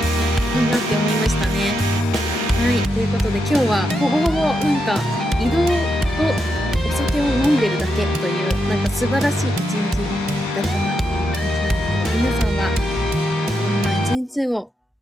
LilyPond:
<<
  \new Staff \with { instrumentName = "Lead electric guitar" } { \time 4/4 \key ees \lydian \tempo 4 = 85 <bes bes'>2. r4 | r4. f''8 \tuplet 3/2 { g''4 a''8 bes''8 g''8 f''8 } | ees''8 d''4 c''8~ \tuplet 3/2 { c''4 bes'8 } g'4~ | g'8 r2 r8 g''4 |
ees''4 bes'4 g'4. g''8 | }
  \new Staff \with { instrumentName = "Distorted electric guitar" } { \time 4/4 \key ees \lydian <ees g bes ees'>8 <ees g bes ees'>16 <g bes ees'>16 <ees g bes ees'>8 <ees g bes ees'>16 <g bes ees'>8 <g bes ees'>16 <ees g bes ees'>16 <g bes ees'>16 <ees g bes ees'>8 <ees g bes ees'>8 | <g, d g bes d'>8 <d g bes d'>8 <g, d g bes d'>16 <g bes d'>8 <g bes d'>8 <g bes d'>8 <g bes d'>16 <g, d g bes d'>16 <g bes d'>16 <ees g bes ees'>16 <g bes ees'>16 | <ees g bes ees'>8 <ees g bes ees'>8 <ees g bes ees'>16 <g bes ees'>8 <g bes ees'>8 <g bes ees'>8 <g bes ees'>16 <ees g bes ees'>16 <g bes ees'>16 <ees g bes ees'>16 <g bes ees'>16 | <g, d g bes d'>8 <d g bes d'>8 <g, d g bes d'>16 <g bes d'>8 <g bes d'>8 <g bes d'>8 <g bes d'>16 <g, d g bes d'>16 <g bes d'>16 <ees g bes ees'>16 <g bes ees'>16 |
<ees g bes ees'>8 <ees g bes ees'>8 <ees g bes ees'>16 <g bes ees'>8 <g bes ees'>8 <g bes ees'>8 <g bes ees'>16 <ees g bes ees'>16 <g bes ees'>16 <ees g bes ees'>16 <g bes ees'>16 | }
  \new Staff \with { instrumentName = "Distorted electric guitar" } { \time 4/4 \key ees \lydian <ees g bes ees'>8. <g bes ees'>16 <ees g bes ees'>8 <ees g bes ees'>8 <ees g bes ees'>16 <g bes ees'>8. <ees g bes ees'>8 <ees g bes ees'>16 <g bes ees'>16 | r1 | r1 | r1 |
r1 | }
  \new Staff \with { instrumentName = "Clean electric guitar" } { \clef bass \time 4/4 \key ees \lydian r1 | <g, d g>8 <g, d>8 <g, d>8 <g, d>8 <g, d>8 <g, d>8 <g, d>8 <ees f bes>8 | <ees f>8 <ees f>8 <ees f>8 <ees f>8 <ees f>8 <ees f>8 <ees f>8 <ees f bes>8 | <g, d g>8 <g, d>8 <g, d>8 <g, d>8 <g, d>8 <g, d>8 <g, d>8 <ees f bes>8 |
<ees f>8 <ees f>8 <ees f>8 <ees f>8 <ees f>8 <ees f>8 <ees f>8 <ees f bes>8 | }
  \new Staff \with { instrumentName = "Picked electric bass" } { \clef bass \time 4/4 \key ees \lydian ees,8 r16 ees16 r16 ees8 ees8 r16 g,8 ees,16 r16 f,16 g,16 | g,8. g,16 g,16 g,16 f8. g8 r16 bes,16 r16 ees,8~ | ees,8. g,16 ees,16 bes,,16 ees,8 r16 bes,,16 ees8 ees,8 r8 | g,8. g,16 r16 g,16 f8. g8 r16 f,16 r16 ees,8~ |
ees,8. g,16 ees,16 bes,,16 ees,8 r16 bes,,16 ees8 a,8 g,8 | }
  \new DrumStaff \with { instrumentName = "Drums" } \drummode { \time 4/4 hho16 sn16 <hho bd>8 <hho sn>8 hho16 bd16 <hho bd>8 hho8 <hho sn>8 <hho bd>8 | <bd cymr>8 <bd cymr>8 <cymr sn>8 cymr8 <bd cymr>8 cymr8 <cymr sn>8 <bd cymr>8 | cymr8 <bd cymr>8 <cymr sn>8 <bd cymr>8 <bd cymr>8 cymr8 <cymr sn>8 cymr8 | <bd cymr>8 <bd cymr>8 <cymr sn>8 cymr8 <bd cymr>8 cymr8 <cymr sn>8 <bd cymr>8 |
cymr8 <bd cymr>8 <cymr sn>8 <bd cymr>8 <bd cymr>8 cymr8 <cymr sn>8 cymr8 | }
>>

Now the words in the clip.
いいなって思いましたね。はい。ということで今日はほぼほぼなんか移動とお酒を飲んでるだけというなんか素晴らしい一日だったなっていう感じなんですけど、皆さんはどんな一日を